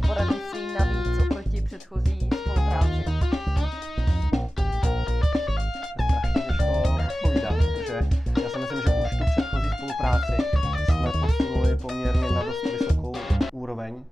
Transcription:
0.04 D#4, kick, snare, closed hi-hat
0.18 F2 F4, closed hi-hat
0.28 G4, snare
0.45 closed hi-hat
0.53 F4, closed hi-hat
0.69 closed hi-hat
0.79 A#1, kick, closed hi-hat
0.94 closed hi-hat
1.05 A#1, closed hi-hat
1.20 kick, closed hi-hat
1.30 muted fingered electric bass stroke, snare
1.45 G#1, closed hi-hat
1.56 closed hi-hat
1.70 snare, closed hi-hat
1.80 closed hi-hat
1.95 A#1
2.05 kick, snare, closed hi-hat
2.20 A#1, closed hi-hat
2.32 A#4, snare
2.46 C#2, kick, closed hi-hat
2.56 C#2 G#4, kick, snare, closed hi-hat
2.70 D2, closed hi-hat
2.81 D#2 F4, kick, closed hi-hat
2.96 closed hi-hat
3.06 D#2 D#4, closed hi-hat
3.21 F4, kick, closed hi-hat
3.32 G4, muted fingered electric bass stroke, snare
3.46 C#2, closed hi-hat
3.56 D#4, kick, closed hi-hat
3.72 snare, closed hi-hat
3.82 closed hi-hat
3.97 A#1, snare, closed hi-hat
4.07 F2, kick, snare, open hi-hat
4.22 C#2, closed hi-hat
4.32 A#1, snare
4.48 closed hi-hat
4.58 G#1 G4, kick, closed hi-hat
4.72 A1, closed hi-hat
4.83 A#1 A#4, kick, closed hi-hat
5.08 A#1 A#4, closed hi-hat
5.23 D5, kick, closed hi-hat
5.33 D5, muted fingered electric bass stroke, snare
5.48 G#1 C#5, closed hi-hat
5.58 F5, closed hi-hat
5.74 snare, closed hi-hat
5.83 F5, closed hi-hat
5.99 A#1 G#5, closed hi-hat
6.09 kick, snare, closed hi-hat
6.23 A#1 F5, closed hi-hat
6.34 E5, snare
6.49 C#2 F5, kick, closed hi-hat
6.59 C#2 D5, kick, closed hi-hat
6.74 D2, closed hi-hat
6.85 D#2 D#5, kick, closed hi-hat
6.99 F5, closed hi-hat
7.10 C#5, closed hi-hat
7.25 muted fingered electric bass stroke, kick, closed hi-hat
7.34 muted fingered electric bass stroke, snare
7.50 D#2 A#4
7.60 kick, closed hi-hat
7.76 snare, closed hi-hat
7.86 closed hi-hat
8.00 C#2, snare, closed hi-hat
8.11 kick, snare, closed hi-hat
8.26 A#1, closed hi-hat
8.37 A#4, snare
8.54 C#5
8.62 closed hi-hat
8.70 A#4
8.76 closed hi-hat
8.87 A#1 D5, kick, closed hi-hat
9.01 F5, closed hi-hat
9.12 A#1, closed hi-hat
9.22 E5
9.27 kick, closed hi-hat
9.37 F5, muted fingered electric bass stroke, snare
9.52 G#1 E5, closed hi-hat
9.64 closed hi-hat
9.72 F5
9.78 snare, closed hi-hat
9.88 G#5, closed hi-hat
10.03 A#1 F5, closed hi-hat
10.13 kick, snare, closed hi-hat
10.23 E5
10.28 A#1, closed hi-hat
10.39 D5, snare
10.53 C#2 C#5, kick, closed hi-hat
10.63 C#2, kick, snare, closed hi-hat
10.73 D5
10.78 D2, closed hi-hat
10.88 D#2 D#5, kick, closed hi-hat
11.03 C#5, closed hi-hat
11.14 D#2, closed hi-hat
11.23 A#4
11.29 kick, closed hi-hat
11.40 muted fingered electric bass stroke, snare
11.55 C#2, closed hi-hat
11.64 kick, closed hi-hat
11.79 snare, closed hi-hat
11.89 D#5, closed hi-hat
12.04 A#1, snare, closed hi-hat
12.14 kick, snare, open hi-hat
12.23 C#5
12.29 F2, closed hi-hat
12.41 A#4
12.65 snare
12.81 snare
12.89 D#2, kick, closed hi-hat
13.04 closed hi-hat
13.14 G4 C#5 F5, closed hi-hat
13.30 G2, kick, closed hi-hat
13.41 G4 C#5 F5, snare

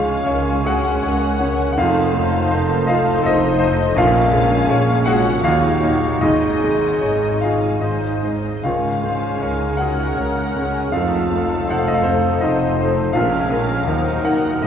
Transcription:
Already playing: C#2 G#3 C#4 F4 G#4 C#5 F5 G#5
0.27 C#2 A#4 C#5
0.62 G#3 G#4 C#5
0.66 C#4 F#4 G#4 F#5
1.03 C#2 A#4 C#5
1.39 G#3 C#4 C#5
1.73 D#4 F#5
1.77 F1 F2 A3 D#4 F4 A4 C5 F5 A5
2.14 A3 D#4 C5
2.51 F1 F2 A#4 C5
2.87 A3 D#4 F4 C5 D#5 F5
2.92 A4
3.22 F1 F2 A4 C5 D#5
3.27 D#4
3.59 A3 D#4 C5
3.94 A#1 A#2 C#4 A#4 C#5 F5 G#5
3.99 F4
4.31 G#3 C#4 C#5
4.69 A#1 A#2 G#4 C#5
5.05 G#3 C#4 F4 F#4 G#4 C#5 F#5
5.43 D#2 F#3 D#4 F4 F#4 C#5 F5 F#5
5.79 F#3 D#4 C#5
6.21 G#1 G#2 D#4 G#4 D#5 G#5
6.60 G#3 D#4 C#5
7.01 G#1 G#2 C#5
7.40 G#3 D#4 F4 C#5 D#5 F5
7.81 G#1 G#2 G#3 D#4 C5 D#5
8.23 G#3 D#4 C5
8.63 C#2 C#4 F4 A#4 C#5 F5 G#5
9.03 G#3 C#4 G#4 C5 C#5
9.41 C#2 D#4 A#4 C#5
9.77 G#3 C#4 F#4 G#4 C#5 F#5
10.18 C#2 C#4 A#4 C#5 A#5
10.56 G#3 C#4 G#4 C#5 G#5
10.92 F1 F2 A3 C4 D#4 F4 A4 C5 F5
10.97 A5
11.31 A3 D#4 C5
11.68 F1 F2 F4 A4 C5 F#5
11.78 F5
11.88 D#5
11.94 F5
12.03 C4 D#4 C5 D#5
12.07 A3 D#4 C5
12.41 F1 F2 C4 D#4 A4 C5 D#5
12.45 D#5 A5
12.80 A3 D#4 C5
13.13 A#1 A#2 G#3 C#4 F4 A#4 F5 G#5
13.17 F5
13.50 C#4 A#4
13.86 D#2 F#3 D#4 A#4 C5 F#5
14.24 D#4 F#4 A#4 F#5
14.62 G#2 G#4 C5 D#5

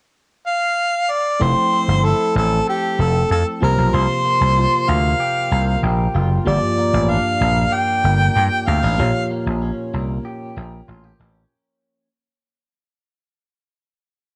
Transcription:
0.47 F5
1.10 D5
1.40 F1 F3 A3 C4 E4 C5
1.72 C4
1.88 G1
2.04 E4 A4
2.35 A1 C4 A4
2.67 G4 A4
2.99 F1 C4 A4
3.30 F2 A4
3.61 C2 C3 F3 A#3 F4 G4 A#4 C5
3.78 B1
3.94 C2 F3 C5
4.25 A#3
4.41 C2
4.57 F4
4.88 D2 A#3 F5
5.20 G4
5.51 C2 A#3
5.83 A#1 G4
6.14 F#1 F4
6.45 G1 G2 F3 A#3 F4 G4 D5
6.78 A#3
6.93 A1
7.09 D4 F5
7.41 A#1 A#3
7.72 G4 G5
8.04 G1 A#3
8.36 G2 G4
8.67 D2 C4 F5
8.83 A1 D4
8.98 A#1 A#2 F3 A#3 F4 G4 C#5
9.30 A#3
9.46 A#1
9.62 C#4
9.93 C2 A#3
10.25 G4
10.56 A#1 A#3
10.88 A1 F4
11.04 G4
11.20 A1 C#4

